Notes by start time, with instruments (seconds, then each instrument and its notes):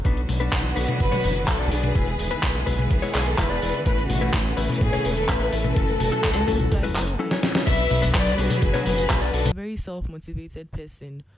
0.04 analog synth bass B1, clean electric guitar B2 F#3 B3 D4 B4, string section D3 F#3 B3 F#4 B4, kick, closed hi-hat
0.17 closed hi-hat
0.29 analog synth bass B1, open hi-hat, high tom
0.40 clean electric guitar B2 F#3 B3 D4 B4, closed hi-hat
0.53 analog synth bass B1, kick, clap, closed hi-hat
0.76 analog synth bass B1, clean electric guitar B2 F#3 B3 D4 B4, open hi-hat
0.88 closed hi-hat, high tom
1.00 analog synth bass F#1, violin section B4, kick, closed hi-hat
1.12 clean electric guitar B2 F#3 B3 D4 C#5, open hi-hat, high tom
1.24 analog synth bass F#1, open hi-hat
1.36 closed hi-hat
1.47 analog synth bass B1, clean electric guitar B2 F#3 B3 D4 B4, violin section A4, kick, clap, closed hi-hat
1.59 clean electric guitar B2 F#3 B3 D4 D5
1.71 analog synth bass B1, clean electric guitar F#3 B3 D4 D5, violin section G#4, open hi-hat
1.84 closed hi-hat, high tom
1.95 analog synth bass E1, string section E3 G#3 B3 G#4, clean electric guitar G#3 B3 E4 B4, kick, closed hi-hat
2.07 closed hi-hat
2.19 analog synth bass E1, open hi-hat
2.31 clean electric guitar G#3 B3 E4 B4, closed hi-hat
2.43 analog synth bass B1, kick, clap, closed hi-hat
2.66 analog synth bass B1, clean electric guitar G#3 B3 E4 B4, kick, open hi-hat
2.79 closed hi-hat, high tom
2.91 analog synth bass B1, kick, closed hi-hat
3.02 clean electric guitar G#3 B3 E4 C#5, open hi-hat
3.14 analog synth bass B1, violin section G#4, clap, open hi-hat
3.26 violin section A4, closed hi-hat
3.38 analog synth bass E1, clean electric guitar G#3 B3 E4 B4, violin section B4, kick, clap, closed hi-hat
3.50 clean electric guitar G#3 B3 E4 D5
3.62 analog synth bass E1, clean electric guitar G#3 B3 E4 D5, open hi-hat
3.74 closed hi-hat
3.85 analog synth bass A1, clean electric guitar A2 A3 C#4 E4 B4, string section A3 C#4 B4, violin section B4, kick, closed hi-hat
3.98 closed hi-hat
4.10 analog synth bass A1, violin section F#4, open hi-hat, high tom
4.21 clean electric guitar A2 A3 C#4 E4 B4, closed hi-hat
4.34 analog synth bass A1, kick, clap, closed hi-hat
4.57 analog synth bass A1, clean electric guitar A2 A3 C#4 E4 B4, open hi-hat
4.69 closed hi-hat, high tom
4.81 analog synth bass A2, violin section G#4, kick, closed hi-hat
4.93 clean electric guitar A2 A3 C#4 E4 C#5, open hi-hat, high tom
5.05 analog synth bass E1, open hi-hat
5.17 violin section A4, closed hi-hat
5.28 analog synth bass A1, clean electric guitar A2 A3 C#4 E4 B4, violin section B4, kick, clap, closed hi-hat
5.40 clean electric guitar A2 A3 C#4 E4 E5
5.52 analog synth bass A1, clean electric guitar A3 C#4 E4 E5, violin section A4, open hi-hat
5.64 closed hi-hat, high tom
5.76 analog synth bass F#1, clean electric guitar F#3 C#4 E4 A4, string section F#4, kick, closed hi-hat
5.88 closed hi-hat
6.00 analog synth bass F#1, open hi-hat, high tom
6.12 clean electric guitar F#3 C#4 E4 A4, closed hi-hat
6.24 analog synth bass C#2, kick, clap, closed hi-hat
6.36 closed hi-hat
6.48 analog synth bass C#2, clean electric guitar F#3 C#4 E4 A4, kick, open hi-hat
6.60 closed hi-hat, high tom
6.72 analog synth bass C#2, kick, closed hi-hat
6.83 clean electric guitar F#3 C#4 E4 B4, open hi-hat
6.95 analog synth bass F#1, clap, open hi-hat
7.07 closed hi-hat
7.19 clean electric guitar F#3 C#4 E4 A4
7.31 clean electric guitar F#3 C#4 E4 C#5, snare
7.43 clean electric guitar B2 F#3 C#4 E4 C#5, snare
7.55 snare
7.67 analog synth bass B1, clean electric guitar B2 F#3 B3 D4 B4, string section D3 F#3 B3 F#4 B4, violin section B4 E5, kick, closed hi-hat, crash, tambourine
7.79 closed hi-hat, tambourine
7.91 analog synth bass B1, open hi-hat, high tom
8.02 clean electric guitar B2 F#3 B3 D4 B4, closed hi-hat, tambourine
8.14 analog synth bass B1, violin section B4 D5, kick, clap, closed hi-hat, tambourine
8.26 tambourine
8.38 analog synth bass B1, clean electric guitar B2 F#3 B3 D4 B4, violin section G#4 B4, open hi-hat
8.50 closed hi-hat, high tom, tambourine
8.62 analog synth bass F#1, kick, closed hi-hat, tambourine
8.74 clean electric guitar B2 F#3 B3 D4 C#5, open hi-hat, high tom, tambourine
8.86 analog synth bass F#1, violin section G#4 B4, open hi-hat
8.98 closed hi-hat, tambourine
9.09 analog synth bass B1, clean electric guitar B2 F#3 B3 D4 B4, kick, clap, closed hi-hat, tambourine
9.21 clean electric guitar B2 F#3 B3 D4 D5, tambourine
9.33 analog synth bass B1, clean electric guitar F#3 B3 D4 D5, violin section F#4 A4, open hi-hat
9.46 closed hi-hat, high tom, tambourine